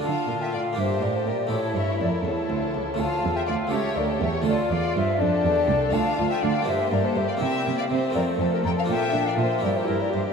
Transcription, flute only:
X:1
M:6/8
L:1/16
Q:3/8=81
K:Dm
V:1 name="Flute"
a3 g f2 e2 d c d2 | ^c2 e2 d2 c6 | a3 g f2 e2 d ^c e2 | d2 f2 e2 d6 |
a3 g f2 e2 d c e f | g3 f e2 d2 c B b a | g3 f e2 d c B d e d |]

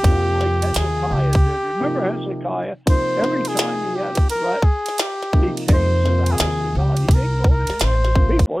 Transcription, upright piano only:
X:1
M:4/4
L:1/8
Q:"Swing 16ths" 1/4=85
K:Fm
V:1 name="Upright piano" clef=bass
[C,F,B,F]3 z2 [C,F,B,E]2 z | [C,F,B,E] [C,F,B,E]3 z3 [C,F,B,E] | [C,F,B,E] [C,F,B,C]3 z3 [C,F,B,C] |]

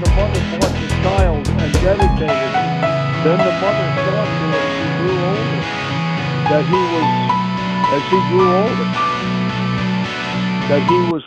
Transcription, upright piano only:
X:1
M:4/4
L:1/8
Q:1/4=108
K:C#phr
V:1 name="Upright piano"
z6 z g | e f e2 e e c2 | c4 z3 g | b a b2 b b d'2 |
d'4 z3 b |]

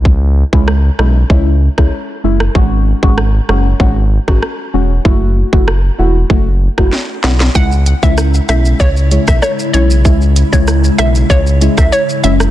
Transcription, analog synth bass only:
X:1
M:4/4
L:1/16
Q:1/4=96
K:C#m
V:1 name="Analog synth bass" clef=bass
C,,3 C,,3 B,,,2 C,,3 C,, z2 F,,,2 | G,,,3 G,,,3 F,,,2 G,,,3 G,,, z2 E,,,2 | F,,,3 F,,,3 E,,,2 F,,,3 F,,, z2 B,,,2 | C,,3 C,,3 B,,,2 C,,3 B,,, z2 B,,,2 |
C,,3 C,,3 B,,,2 C,,3 C,, z2 F,,,2 |]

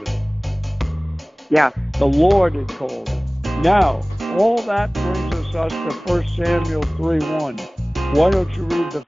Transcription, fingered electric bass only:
X:1
M:4/4
L:1/16
Q:1/4=80
K:Ablyd
V:1 name="Fingered electric bass" clef=bass
A,,,2 G,,,2 E,,2 z3 B,,, C,,2 G,,,2 z2 | C,,2 B,,,2 G,,,2 z3 B,,, C,,2 G,,,2 z2 | A,,,2 G,,,2 E,,2 z3 B,,, C,,2 G,,,2 z2 |]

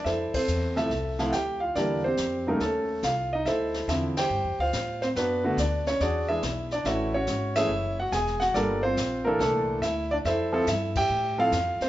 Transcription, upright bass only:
X:1
M:4/4
L:1/8
Q:"Swing" 1/4=141
K:F
V:1 name="Upright bass" clef=bass
F,, z E,,2 C,,2 D,,2 | E,,2 F,,2 _E,,2 C,,2 | D,,2 E,,2 (3G,, F,, D,, A,,2 | ^F,,2 D,,2 E,,2 =B,,,2 |
A,,,2 _A,,,2 ^F,,,2 E,,,2 | G,,,2 B,,,2 C,,2 D,,2 | F,,2 G,,2 A,,2 F,, z |]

